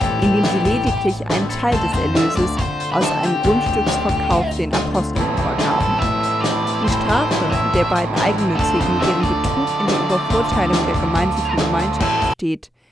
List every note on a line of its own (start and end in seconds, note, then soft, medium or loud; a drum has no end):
0.00 0.21 A2 medium
0.00 0.42 A2 medium
0.00 0.43 E3 medium
0.00 0.23 G3 medium
0.00 0.23 C4 medium
0.00 0.21 E4 medium
0.00 1.05 G4 medium
0.00 0.22 A4 medium
0.00 kick loud
0.00 closed hi-hat medium
0.22 0.62 A1 medium
0.22 0.43 G3 medium
0.22 0.45 C4 medium
0.22 0.44 E4 medium
0.22 0.45 A4 medium
0.22 kick medium
0.22 closed hi-hat medium
0.44 0.87 A2 medium
0.44 0.87 E3 medium
0.44 0.65 G3 medium
0.44 0.65 C4 medium
0.44 0.64 E4 loud
0.44 0.64 A4 medium
0.44 snare loud
0.44 closed hi-hat medium
0.64 0.85 A1 medium
0.64 1.28 G3 medium
0.64 1.29 C4 medium
0.64 1.28 E4 medium
0.64 1.30 A4 medium
0.64 kick medium
0.64 closed hi-hat medium
0.86 1.69 A1 medium
0.86 kick medium
0.86 closed hi-hat medium
1.09 closed hi-hat medium
1.29 1.51 G3 medium
1.29 1.51 C4 medium
1.29 1.49 E4 medium
1.29 1.49 A4 medium
1.29 snare loud
1.29 closed hi-hat medium
1.49 1.71 G3 medium
1.49 1.71 C4 medium
1.49 1.71 E4 medium
1.49 4.99 A4 medium
1.49 closed hi-hat medium
1.71 1.92 D2 medium
1.71 2.14 D3 medium
1.71 1.93 A3 medium
1.71 1.93 C4 medium
1.71 1.92 F4 medium
1.71 1.93 A4 medium
1.71 kick loud
1.71 closed hi-hat medium
1.93 2.14 F2 medium
1.93 2.15 A3 medium
1.93 2.15 C4 medium
1.93 2.16 F4 medium
1.93 2.16 C5 medium
1.93 kick medium
1.93 closed hi-hat medium
2.14 3.00 D3 medium
2.14 2.37 A3 medium
2.14 2.37 C4 medium
2.14 2.35 F4 loud
2.14 2.35 E5 medium
2.14 snare loud
2.14 closed hi-hat medium
2.36 2.57 D2 medium
2.36 3.00 A3 medium
2.36 3.01 C4 medium
2.36 3.01 F4 medium
2.36 2.58 D5 medium
2.36 kick medium
2.36 closed hi-hat medium
2.58 3.41 D3 medium
2.58 2.91 C5 medium
2.58 kick loud
2.58 closed hi-hat medium
2.80 closed hi-hat medium
2.92 3.04 B4 medium
3.00 3.42 D3 medium
3.00 3.24 A3 medium
3.00 3.23 C4 medium
3.00 3.21 F4 medium
3.00 3.25 A4 medium
3.00 snare loud
3.00 closed hi-hat medium
3.22 3.43 A3 soft
3.22 3.44 C4 medium
3.22 3.44 F4 medium
3.22 4.49 G4 medium
3.22 closed hi-hat medium
3.43 3.86 D3 medium
3.43 3.64 D3 medium
3.43 3.66 A3 medium
3.43 3.66 C4 medium
3.43 3.64 F4 medium
3.43 kick loud
3.43 closed hi-hat medium
3.65 4.06 D2 medium
3.65 3.88 A3 medium
3.65 3.88 C4 medium
3.65 3.88 F4 medium
3.65 kick medium
3.65 closed hi-hat medium
3.87 4.30 D3 medium
3.87 4.11 A3 medium
3.87 4.10 C4 medium
3.87 4.08 F4 medium
3.87 snare loud
3.87 closed hi-hat medium
4.09 4.29 D2 medium
4.09 4.73 A3 medium
4.09 4.73 C4 medium
4.09 4.73 F4 medium
4.09 kick medium
4.09 closed hi-hat medium
4.30 5.12 D2 medium
4.30 kick loud
4.30 closed hi-hat medium
4.51 closed hi-hat medium
4.72 5.14 D3 medium
4.72 4.95 A3 medium
4.72 4.94 C4 medium
4.72 4.92 F4 medium
4.72 snare loud
4.72 closed hi-hat medium
4.93 5.15 A3 medium
4.93 5.16 C4 medium
4.93 5.14 F4 medium
4.93 closed hi-hat medium
5.14 5.36 A1 medium
5.14 5.57 A2 medium
5.14 5.58 E3 medium
5.14 5.38 G3 medium
5.14 5.39 A3 medium
5.14 5.37 C4 medium
5.14 5.36 E4 medium
5.14 kick loud
5.14 closed hi-hat medium
5.19 5.37 A4 medium
5.36 5.57 C2 medium
5.36 5.59 G3 medium
5.36 5.58 A3 medium
5.36 5.59 C4 medium
5.36 5.59 E4 medium
5.36 5.60 A4 medium
5.36 kick medium
5.36 closed hi-hat medium
5.57 6.49 A2 medium
5.57 6.45 E3 medium
5.57 5.80 G3 medium
5.57 5.82 A3 medium
5.57 5.80 C4 loud
5.57 5.78 E4 medium
5.57 5.99 A4 medium
5.57 5.80 A4 medium
5.57 snare loud
5.57 closed hi-hat medium
5.79 6.00 A1 medium
5.79 6.45 G3 medium
5.79 6.46 A3 medium
5.79 6.46 C4 medium
5.79 6.46 E4 medium
5.79 6.47 A4 medium
5.79 kick medium
5.79 closed hi-hat medium
5.99 6.83 A2 medium
5.99 6.44 E5 medium
5.99 kick loud
5.99 closed hi-hat medium
6.23 closed hi-hat medium
6.41 6.85 A2 medium
6.41 6.82 D5 medium
6.41 snare medium
6.41 closed hi-hat medium
6.46 6.88 E3 medium
6.46 6.68 G3 medium
6.46 6.68 A3 medium
6.46 6.68 C4 medium
6.46 6.66 E4 medium
6.46 6.65 A4 loud
6.65 6.88 G3 medium
6.65 6.88 A3 soft
6.65 6.89 C4 medium
6.65 6.89 E4 medium
6.65 6.88 A4 medium
6.65 closed hi-hat medium
6.84 7.07 A2 loud
6.84 7.30 A2 medium
6.84 7.11 A3 medium
6.84 7.06 C5 medium
6.84 kick loud
6.84 closed hi-hat medium
6.89 7.30 E3 medium
6.89 7.10 G3 medium
6.89 7.10 C4 medium
6.89 7.08 E4 medium
6.89 7.08 A4 medium
7.07 7.48 A1 medium
7.07 7.32 C4 medium
7.07 7.32 E4 medium
7.07 7.31 A4 medium
7.07 7.52 C5 medium
7.07 kick medium
7.07 closed hi-hat medium
7.11 7.30 G3 medium
7.11 7.28 A3 medium
7.28 7.73 A2 medium
7.28 7.74 E3 medium
7.28 7.53 G3 medium
7.28 7.53 A3 medium
7.28 7.53 C4 medium
7.28 7.50 A4 medium
7.28 snare loud
7.28 closed hi-hat medium
7.33 7.50 E4 loud
7.50 7.72 A1 medium
7.50 8.15 A3 medium
7.50 8.16 C4 medium
7.50 8.16 E4 medium
7.50 8.17 A4 medium
7.50 7.91 E5 medium
7.50 kick medium
7.50 closed hi-hat medium
7.54 8.14 G3 medium
7.73 8.55 A1 medium
7.73 kick medium
7.73 closed hi-hat medium
7.96 closed hi-hat medium
8.14 8.57 A2 medium
8.14 8.57 E3 medium
8.14 8.37 G3 medium
8.14 8.39 A3 medium
8.14 8.37 C4 medium
8.14 8.35 E4 medium
8.14 8.36 A4 medium
8.14 snare loud
8.14 closed hi-hat medium
8.36 8.58 G3 medium
8.36 8.57 A3 medium
8.36 8.59 C4 medium
8.36 8.57 E4 medium
8.36 8.59 A4 medium
8.36 closed hi-hat medium
8.56 8.79 D2 medium
8.56 8.99 D3 medium
8.56 8.80 A3 medium
8.56 8.80 C4 medium
8.56 8.80 D4 medium
8.56 8.79 F4 medium
8.56 8.80 A4 medium
8.56 8.78 A4 medium
8.56 kick loud
8.56 closed hi-hat medium
8.79 9.00 F2 medium
8.79 9.00 A3 medium
8.79 9.00 C4 medium
8.79 9.02 D4 medium
8.79 9.01 F4 medium
8.79 9.03 A4 medium
8.79 9.00 C5 medium
8.79 kick medium
8.79 closed hi-hat medium
8.99 9.85 D3 medium
8.99 9.23 A3 medium
8.99 9.22 C4 loud
8.99 9.23 D4 medium
8.99 9.21 F4 loud
8.99 9.22 E5 medium
8.99 snare loud
8.99 closed hi-hat medium
9.03 9.22 A4 medium
9.20 9.43 D2 medium
9.20 9.85 A3 soft
9.20 9.86 C4 medium
9.20 9.85 D4 medium
9.20 9.86 F4 medium
9.20 9.88 A4 medium
9.20 11.53 D5 medium
9.20 kick medium
9.20 closed hi-hat medium
9.44 10.26 D3 medium
9.44 kick loud
9.44 closed hi-hat medium
9.67 closed hi-hat medium
9.85 10.28 D3 medium
9.85 10.10 A3 medium
9.85 10.09 C4 medium
9.85 10.09 D4 medium
9.85 10.07 F4 medium
9.85 10.08 A4 medium
9.85 snare loud
9.85 closed hi-hat medium
10.08 10.29 A3 medium
10.08 10.29 C4 medium
10.08 10.29 D4 soft
10.08 10.29 F4 medium
10.08 10.30 A4 medium
10.08 closed hi-hat medium
10.29 10.70 D3 medium
10.29 10.50 D3 medium
10.29 10.52 A3 medium
10.29 10.51 C4 medium
10.29 10.52 D4 medium
10.29 10.50 F4 medium
10.29 10.49 A4 medium
10.29 kick loud
10.29 closed hi-hat medium
10.50 10.91 D2 medium
10.50 10.71 A3 medium
10.50 10.71 C4 medium
10.50 10.71 D4 medium
10.50 10.72 F4 medium
10.50 10.73 A4 medium
10.50 kick medium
10.50 closed hi-hat medium
10.71 11.15 D3 medium
10.71 10.95 A3 medium
10.71 10.95 C4 medium
10.71 10.95 D4 medium
10.71 10.93 F4 medium
10.71 10.94 A4 medium
10.71 snare loud
10.71 closed hi-hat medium
10.94 11.14 D2 medium
10.94 11.57 A3 medium
10.94 11.58 C4 medium
10.94 11.58 D4 medium
10.94 11.58 F4 medium
10.94 11.59 A4 medium
10.94 kick medium
10.94 closed hi-hat medium
11.15 11.97 D2 medium
11.15 kick loud
11.15 closed hi-hat medium
11.37 closed hi-hat medium
11.58 11.99 D3 medium
11.58 11.80 A3 medium
11.58 11.79 C4 medium
11.58 11.80 D4 medium
11.58 11.78 F4 medium
11.58 11.78 A4 medium
11.58 snare loud
11.58 closed hi-hat medium
11.79 12.01 A3 medium
11.79 12.00 C4 medium
11.79 12.01 D4 medium
11.79 12.00 F4 medium
11.79 11.99 A4 medium
11.79 closed hi-hat medium
12.00 12.21 A1 medium
12.00 12.34 A2 medium
12.00 12.34 E3 medium
12.00 12.22 G3 medium
12.00 12.23 A3 medium
12.00 12.21 C4 medium
12.00 12.20 E4 loud
12.00 12.34 A4 medium
12.00 12.20 A4 medium
12.00 kick loud
12.00 crash medium
12.21 12.34 C2 medium
12.21 12.34 G3 medium
12.21 12.34 A3 medium
12.21 12.34 C4 medium
12.21 12.34 E4 medium
12.21 12.34 A4 medium
12.21 kick medium
12.21 closed hi-hat medium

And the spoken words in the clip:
indem sie lediglich einen Teil des Erlöses aus einem Grundstücksverkauf den Aposteln übergaben. Die Strafe der beiden Eigennützigen, deren Betrug in der Übervorteilung der gemeindlichen Gemeinschaft besteht,